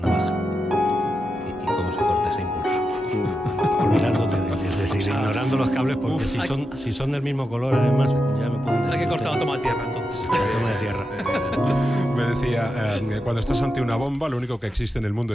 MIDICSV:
0, 0, Header, 1, 2, 480
1, 0, Start_track
1, 0, Tempo, 958466
1, 25, Time_signature, 4, 2, 24, 8
1, 7033, End_track
2, 0, Start_track
2, 0, Title_t, "Grand piano"
2, 0, Program_c, 0, 0
2, 0, Control_c, 0, 64, 127
2, 18, Note_on_c, 0, 42, 48
2, 25, Note_on_c, 0, 52, 46
2, 31, Control_c, 0, 64, 0
2, 31, Note_on_c, 0, 78, 77
2, 33, Note_on_c, 0, 56, 49
2, 37, Note_on_c, 0, 66, 64
2, 42, Note_on_c, 0, 58, 56
2, 126, Control_c, 0, 64, 127
2, 338, Note_off_c, 0, 66, 0
2, 355, Note_on_c, 0, 80, 89
2, 365, Note_off_c, 0, 78, 0
2, 365, Note_on_c, 0, 68, 67
2, 819, Note_off_c, 0, 68, 0
2, 838, Note_on_c, 0, 82, 87
2, 848, Note_off_c, 0, 80, 0
2, 848, Note_on_c, 0, 70, 73
2, 983, Note_off_c, 0, 70, 0
2, 993, Note_off_c, 0, 82, 0
2, 993, Note_on_c, 0, 80, 89
2, 1003, Note_on_c, 0, 68, 69
2, 1301, Note_off_c, 0, 68, 0
2, 1324, Note_on_c, 0, 78, 77
2, 1325, Note_on_c, 0, 66, 59
2, 1326, Note_off_c, 0, 80, 0
2, 1779, Note_off_c, 0, 66, 0
2, 1796, Note_on_c, 0, 80, 89
2, 1806, Note_on_c, 0, 68, 67
2, 1812, Note_off_c, 0, 78, 0
2, 1918, Note_on_c, 0, 43, 48
2, 1927, Note_off_c, 0, 52, 0
2, 1935, Note_on_c, 0, 52, 42
2, 1942, Note_off_c, 0, 42, 0
2, 1942, Note_off_c, 0, 68, 0
2, 1947, Note_off_c, 0, 58, 0
2, 1949, Note_off_c, 0, 56, 0
2, 1951, Control_c, 0, 64, 0
2, 1952, Note_off_c, 0, 80, 0
2, 1954, Note_on_c, 0, 58, 43
2, 1957, Note_on_c, 0, 76, 69
2, 1964, Note_on_c, 0, 64, 57
2, 1972, Note_on_c, 0, 61, 54
2, 2055, Control_c, 0, 64, 127
2, 2734, Note_on_c, 0, 55, 36
2, 2738, Note_off_c, 0, 76, 0
2, 2741, Note_off_c, 0, 64, 0
2, 2750, Note_on_c, 0, 60, 41
2, 3851, Note_off_c, 0, 43, 0
2, 3859, Note_off_c, 0, 52, 0
2, 3859, Note_off_c, 0, 55, 0
2, 3860, Note_on_c, 0, 49, 56
2, 3863, Note_on_c, 0, 59, 51
2, 3865, Note_on_c, 0, 63, 53
2, 3866, Note_on_c, 0, 68, 64
2, 3867, Note_off_c, 0, 60, 0
2, 3868, Note_on_c, 0, 75, 77
2, 3869, Note_off_c, 0, 58, 0
2, 3870, Control_c, 0, 64, 0
2, 3873, Note_off_c, 0, 63, 0
2, 3878, Note_off_c, 0, 61, 0
2, 3880, Note_on_c, 0, 63, 61
2, 3947, Control_c, 0, 64, 127
2, 4326, Note_off_c, 0, 75, 0
2, 4332, Note_off_c, 0, 63, 0
2, 4344, Note_on_c, 0, 77, 76
2, 4356, Note_on_c, 0, 65, 63
2, 4657, Note_off_c, 0, 65, 0
2, 4668, Note_on_c, 0, 78, 76
2, 4681, Note_off_c, 0, 77, 0
2, 4683, Note_on_c, 0, 66, 59
2, 4812, Note_off_c, 0, 78, 0
2, 4820, Note_off_c, 0, 66, 0
2, 4834, Note_on_c, 0, 82, 89
2, 4842, Note_on_c, 0, 70, 68
2, 5140, Note_off_c, 0, 70, 0
2, 5155, Note_on_c, 0, 83, 81
2, 5166, Note_off_c, 0, 82, 0
2, 5168, Note_on_c, 0, 71, 73
2, 5620, Note_off_c, 0, 71, 0
2, 5637, Note_on_c, 0, 85, 97
2, 5647, Note_off_c, 0, 83, 0
2, 5649, Note_on_c, 0, 73, 71
2, 5781, Note_off_c, 0, 49, 0
2, 5783, Note_off_c, 0, 59, 0
2, 5785, Note_off_c, 0, 68, 0
2, 5788, Note_on_c, 0, 49, 45
2, 5790, Note_on_c, 0, 63, 49
2, 5791, Note_on_c, 0, 59, 42
2, 5795, Note_on_c, 0, 65, 50
2, 6748, Note_on_c, 0, 61, 45
2, 6753, Note_off_c, 0, 65, 0
2, 6761, Note_on_c, 0, 65, 53
2, 7033, Note_off_c, 0, 49, 0
2, 7033, Note_off_c, 0, 59, 0
2, 7033, Note_off_c, 0, 61, 0
2, 7033, Note_off_c, 0, 63, 0
2, 7033, Note_off_c, 0, 65, 0
2, 7033, Note_off_c, 0, 73, 0
2, 7033, Note_off_c, 0, 85, 0
2, 7033, End_track
0, 0, End_of_file